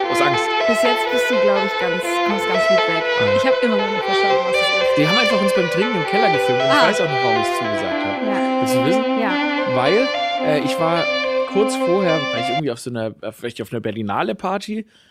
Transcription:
\new Staff \with { instrumentName = "Violin" } { \time 4/4 \key c \major \tempo 4 = 58 f'16 a'16 e''16 a'16 b'16 c''16 a'16 b'16 f'16 a'16 e''16 a'16 b'16 c''16 b'16 a'16 | g'16 c''16 d''16 c''16 d''16 c''16 b'16 a'16 g'16 b'16 e''16 b'16 g'16 f'16 e'16 d'16 | c'4 d'16 c''16 d''16 f''16 c'16 c''16 d''16 c''16 c'16 c''16 d''16 f''16 | }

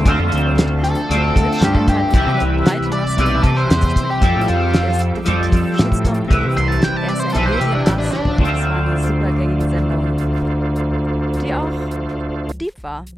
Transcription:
<<
  \new Staff \with { instrumentName = "Tonewheel organ" } { \time 4/4 \key d \dorian \tempo 4 = 115 << { f''1 | g''1~ | g''1~ | g''1 |
<f' a' c'' d'' f''>1~ | <f' a' c'' d'' f''>1 | } \\ { <a' d''>1 | <e'' b''>1 | <a' f''>1 | <b' e''>1 |
r1 | r1 | } >> }
  \new Staff \with { instrumentName = "Lead electric guitar" } { \time 4/4 \key d \dorian r4. a'4. g'16 a'16 g'8 | g'8 r4 d''4 a'16 c''4 g'16~ | g'8 f'4 r2 r8 | r8 c'''16 a''16 g''16 a''16 d''16 c''16 a'16 c''16 g'16 d'16 r16 d'16 d'8 |
r1 | r1 | }
  \new Staff \with { instrumentName = "Clean electric guitar" } { \time 4/4 \key d \dorian <d a c' f' c''>2 <d a c' f' c''>2 | <c e g c' e' b'>2 <c e g c' e' b'>2 | <f g c' g' a'>2 <f g c' g' a'>2 | <c e g c' e' b'>2 <c e g c' e' b'>2 |
<d a c' f' c''>1~ | <d a c' f' c''>1 | }
  \new Staff \with { instrumentName = "Picked electric bass" } { \clef bass \time 4/4 \key d \dorian d,16 f,16 d,4. d,8 d,16 r16 g,4 | c,16 c16 c,8 r4 b,,8 c8 e,8 r8 | f,16 a,16 f,4. f,8 f,16 r16 a,4 | c,16 c16 c,8 r4 b,,8 c8 a,,8 r8 |
d,1~ | d,1 | }
  \new DrumStaff \with { instrumentName = "Drums" } \drummode { \time 4/4 <hh bd>8 hh8 <hh sn>8 hh8 hh8 <hh bd>8 <hh sn>16 bd16 <hh bd>8 | <hh bd>8 hh8 <hh sn>8 hh8 hh8 <hh bd>8 <hh sn>16 bd16 <hh bd>8 | <hh bd>8 hh8 <hh sn>16 sn16 hh8 hh8 <hh bd>8 <hh sn>16 bd16 <hh bd>8 | <hh bd>8 hh8 <hh sn>8 hh8 hh8 hh8 <hh sn>8 sn16 tomfh16 |
bd4 r4 r4 r4 | r4 r4 r4 r4 | }
>>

